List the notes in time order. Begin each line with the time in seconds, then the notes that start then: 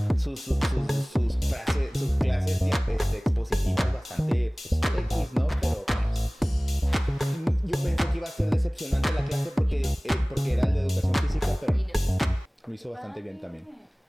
0.10 kick
0.36 open hi-hat
0.50 C#2
0.63 kick, clap
0.76 C#3
0.89 C#3, cross-stick, open hi-hat
1.15 kick
1.29 B1
1.42 C#2, open hi-hat
1.56 muted fingered electric bass stroke
1.68 C#2, kick, clap
1.95 C#3, open hi-hat
2.08 C#2
2.21 F#2, kick
2.47 open hi-hat
2.61 F#2
2.73 kick, clap
2.87 F#1
3.00 F#1, cross-stick, clap, open hi-hat
3.26 kick
3.52 F#1, cross-stick, open hi-hat
3.66 F#2
3.79 F#2, kick, clap
4.05 open hi-hat
4.18 D#3
4.31 kick
4.58 open hi-hat
4.71 D#2
4.84 kick, clap
4.97 A1, cross-stick
5.10 A1, open hi-hat
5.36 kick
5.50 C#2, clap
5.63 D#2, open hi-hat
5.89 A1, kick, clap
6.16 open hi-hat
6.42 C#2, kick, crash
6.68 open hi-hat
6.82 C#2
6.94 kick, clap
7.08 C#3
7.21 C#3, cross-stick, clap, open hi-hat
7.47 kick
7.73 C#3, cross-stick, open hi-hat
7.87 C#2
8.00 C#2, kick, clap
8.26 open hi-hat
8.39 G#2
8.52 kick
8.78 open hi-hat
8.92 C#2
9.05 kick, clap
9.19 C#3
9.31 C#3, open hi-hat
9.57 kick
9.71 B1
9.84 C#2, open hi-hat
10.10 C#2, kick, clap
10.37 C#3, open hi-hat
10.50 C#2
10.63 F#2, kick
10.89 open hi-hat
11.03 F#2
11.16 kick, clap
11.29 F#1
11.42 F#1, cross-stick, clap, open hi-hat
11.68 kick
11.95 F#1, cross-stick, open hi-hat
12.08 F#2
12.21 F#2, kick, clap